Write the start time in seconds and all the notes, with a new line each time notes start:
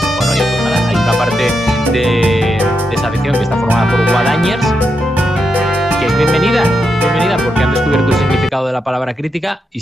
Already playing: G1 D#5
0.02 D4 D5 D6, cowbell, high conga, low timbale, low agogo, claves, maracas
0.20 C2 F5, cowbell, high conga, low agogo, maracas
0.39 G4 D#5 G5 G6, cowbell, high conga, low agogo, maracas
0.57 A#3 A#4 A#5, cowbell, high conga
0.75 A#1, cowbell, high conga, low timbale, low agogo, claves, maracas
0.94 F4 C5 F5 F6, high conga, maracas
1.12 cowbell, high conga, low agogo, claves, maracas
1.30 A3 A4 D5 A5, high conga, low agogo, maracas
1.49 A#3 A#4 A#5, cowbell, high conga, low timbale, maracas
1.67 D2 A3 A4 A5, high conga, low conga, low agogo, claves, maracas
1.85 F#4 F#5 F#6, cowbell, high conga, high timbale, maracas
2.03 A1 C4 C5 C6, high conga, high timbale, low agogo, maracas
2.23 G1, cowbell, high conga, low timbale, low agogo, claves, maracas
2.41 G3 G4 G5, cowbell, high conga, low timbale, maracas
2.59 F3 G3 G4 G5, cowbell, high conga, low agogo, maracas
2.79 high conga, maracas
2.95 D4 D5 D6, cowbell, high conga, low timbale, low agogo, claves, maracas
3.15 C2 D3, cowbell, high conga, low agogo, maracas
3.33 G4 G5 G6, cowbell, high conga, low agogo, maracas
3.52 A#3 A#4 A#5, cowbell, high conga
3.70 A#1 G3 G4, cowbell, high conga, low timbale, low agogo, claves, maracas
3.88 F4 F5 F6, high conga, maracas
4.07 F3, cowbell, high conga, low agogo, claves, maracas
4.25 A3 A4 A5, high conga, low agogo, maracas
4.43 A#3 A#4 A#5, cowbell, high conga, low timbale, maracas
4.62 D2 A3 A4 A5, high conga, low conga, low agogo, claves, maracas
4.81 F#4 F#5 F#6, cowbell, high conga, low conga, maracas
4.98 C4 C5 C6, high conga, low agogo
5.17 G1 F#3 F#4, cowbell, high conga, low timbale, low agogo, claves, maracas
5.36 G3 F4 G4 G5, cowbell, high conga, maracas
5.54 F3 G3 G4 G5, cowbell, high conga, low agogo, maracas
5.73 high conga, maracas
5.91 D4 D5 D6, cowbell, high conga, low timbale, low agogo, claves, maracas
6.08 C2 D3 A#4, cowbell, high conga, low agogo, maracas
6.27 G4 G5 G6, cowbell, high conga, low agogo, maracas
6.46 A#3 A#4 A#5, cowbell, high conga
6.64 A#1 G3, cowbell, high conga, low timbale, low agogo, claves, maracas
6.82 F4 A4 F5 F6, high conga, maracas
7.01 F3, cowbell, high conga, low agogo, claves, maracas
7.19 A3 F4 A4 A5, high conga, low agogo, maracas
7.36 A#3 G4 A#4 A#5, cowbell, high conga, low timbale, maracas
7.56 D2 A3 F#4 A4 A5, high conga, low conga, low agogo, claves, maracas
7.74 F#4 F#5 F#6, cowbell, high conga, maracas
7.92 A1 C4 C5 C6, high conga, high timbale, low agogo
8.10 G1 F#3 A4, cowbell, high conga, low timbale, low agogo, claves, maracas
8.29 G3 G4 A4 G5, cowbell, high conga, low timbale, maracas